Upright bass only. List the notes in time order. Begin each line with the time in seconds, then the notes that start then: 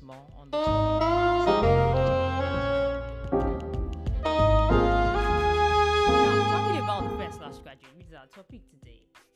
0.68 G#1
1.62 F1
2.08 F2
2.54 A#1
3.47 D#2
4.39 G#1
5.30 D#2
6.07 D#2
6.21 G#2
6.99 G2
7.13 D#2
7.60 D#2